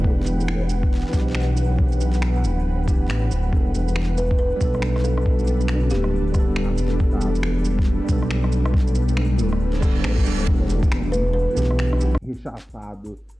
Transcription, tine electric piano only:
X:1
M:4/4
L:1/8
Q:"Swing 16ths" 1/4=138
K:Em
V:1 name="Tine electric piano"
[E,B,DG]4- [E,B,DG] [E,B,DG]3 | [E,B,DG]4- [E,B,DG] [E,B,DG]2 z | [G,B,DA]4- [G,B,DA] [G,B,DA]3 | [G,B,DA]4- [G,B,DA] [G,B,DA]3 |
[G,B,DA]4- [G,B,DA] [G,B,DA]3 | [G,B,DA]4- [G,B,DA] [G,B,DA]2 [G,B,DA] | [E,B,DG]4- [E,B,DG] [E,B,DG]2 [E,B,DG] |]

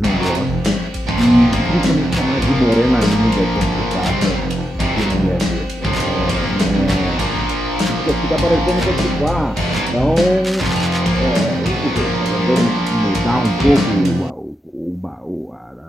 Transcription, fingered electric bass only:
X:1
M:4/4
L:1/16
Q:1/4=100
K:Bbdor
V:1 name="Fingered electric bass" clef=bass
F,,, =B,,, F,,,2 z3 F,,,3 _B,,,2 F,,, F,,, =B,,,2 | B,,,8- B,,,3 C,,2 F,,,2 z | F,,, =B,,, F,,,2 z3 F,,,3 _B,,,2 F,,, F,,, =B,,,2 | B,,,8- B,,,3 C,,2 F,,,2 z |
F,,, =B,,, F,,,2 z3 F,,,3 _B,,,2 F,,, F,,, =B,,,2 | B,,,8- B,,,3 C,,2 F,,,2 z |]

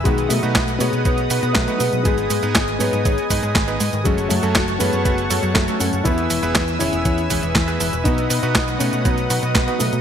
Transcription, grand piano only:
X:1
M:4/4
L:1/8
Q:1/4=120
K:Bmix
V:1 name="Grand piano"
[D,G,] [F,A,]2 [G,B,]3 [F,A,] [G,B,] | [G,B,]3 [G,B,]2 z3 | [C,G,] [F,A,]2 [G,B,]3 [F,A,] [A,C] | [B,E]3 [CE]2 z3 |
[B,D]3 [A,C] [F,B,]3 [F,A,] |]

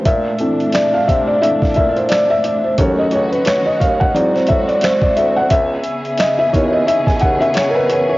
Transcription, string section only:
X:1
M:4/4
L:1/8
Q:"Swing 16ths" 1/4=88
K:C#m
V:1 name="String section"
[^A,,=A,=D]8 | [D,CF]4 [G,^B,F]4 | [C,B,CG]8 |]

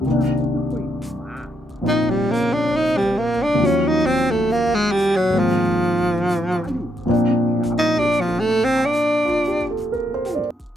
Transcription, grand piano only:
X:1
M:4/4
L:1/16
Q:"Swing" 1/4=69
K:Cm
V:1 name="Grand piano"
z16 | z16 | z8 z2 F G =A B c d |]
V:2 name="Grand piano" clef=bass
[C,,C,E,B,D]8 [B,,F,CE]8 | [E,,E,F,_G,_D]8 [A,,E,A,B,C]8 | [B,,F,B,CD]16 |]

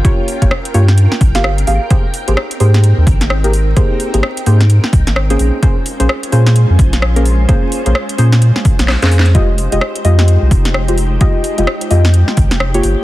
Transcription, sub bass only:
X:1
M:4/4
L:1/16
Q:"Swing 16ths" 1/4=129
K:Fm
V:1 name="Sub bass" clef=bass
z3 G,,, z2 G,,3 z B,,, G,,,3 A,,, z | z3 A,,, z2 A,,3 E,, A,,,6 | z3 A,,, z2 A,,3 z C,, A,,,3 B,,, z | z3 B,,, z2 B,,3 F,, B,,,6 |
z3 B,,, z2 B,,3 z2 B,,,2 F,,3 | F,,,3 F,,, z2 F,,3 C,, F,,,6 | z3 F,,, z2 F,,3 z A,,, F,,,3 G,,, z |]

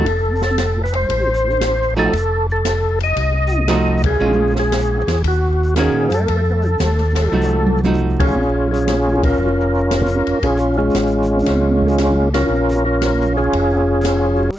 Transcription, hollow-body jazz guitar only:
X:1
M:4/4
L:1/8
Q:"Swing" 1/4=116
K:Bbm
V:1 name="Hollow-body jazz guitar"
z6 z [F,=A,EG] | z6 [F,=A,EG] z | [A,DF]3 z3 [E,B,DG] z | z4 [F,=A,EG]2 [F,A,EG]2 |
z8 | z8 | z8 |]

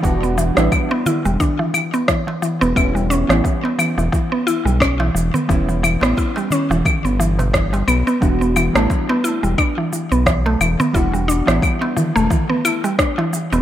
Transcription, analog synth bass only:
X:1
M:4/4
L:1/16
Q:"Swing 16ths" 1/4=88
K:Edor
V:1 name="Analog synth bass" clef=bass
E,,,3 A,,, z3 E,,, z6 z E,,, | E,,,3 A,,, z3 E,,, z3 B,,,3 E,,, z | E,,,3 A,,, z3 E,,, z G,,,4- G,,, B,,, z | E,,,3 A,,, z3 E,,, z3 B,,,3 E,,, z |
E,,,3 A,,, z3 E,,, z6 z E,,, |]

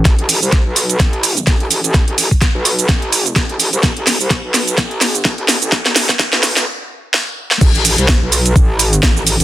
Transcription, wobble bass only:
X:1
M:4/4
L:1/16
Q:"Swing 16ths" 1/4=127
K:Am
V:1 name="Wobble bass" clef=bass
A,,, A,,,2 C,,2 B,,,3 A,,,4 A,,,3 A,,,- | A,,, A,,,2 z2 B,,,3 A,,,4 A,,,3 C,, | A,,, A,,,2 C,,2 B,,,3 A,,,4 A,,,3 A,,,- | A,,, A,,,2 z2 B,,,3 z8 |
A,,, A,,,2 C,,2 B,,,3 A,,,4 A,,,3 A,,, |]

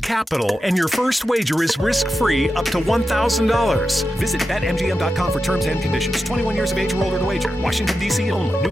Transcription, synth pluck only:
X:1
M:4/4
L:1/8
Q:1/4=138
K:F#m
V:1 name="Synth pluck"
z8 | c A G A z B c A | c B A3 B A B | c A G A z B c A |
c B A3 B A c |]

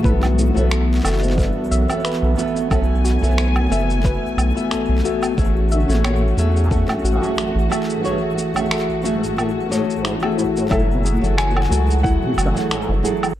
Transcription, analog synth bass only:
X:1
M:4/4
L:1/16
Q:"Swing 16ths" 1/4=90
K:F#m
V:1 name="Analog synth bass" clef=bass
B,,,3 B,,,3 F,,,3 z B,,, z2 B,,, z2 | B,,,3 B,,,3 F,,,3 z B,,, z2 B,,, z2 | A,,,3 A,,,3 E,,3 z A,,, z2 A,,, z2 | z16 |
F,,,3 F,,,3 C,,3 z F,,, z2 F,,, z2 |]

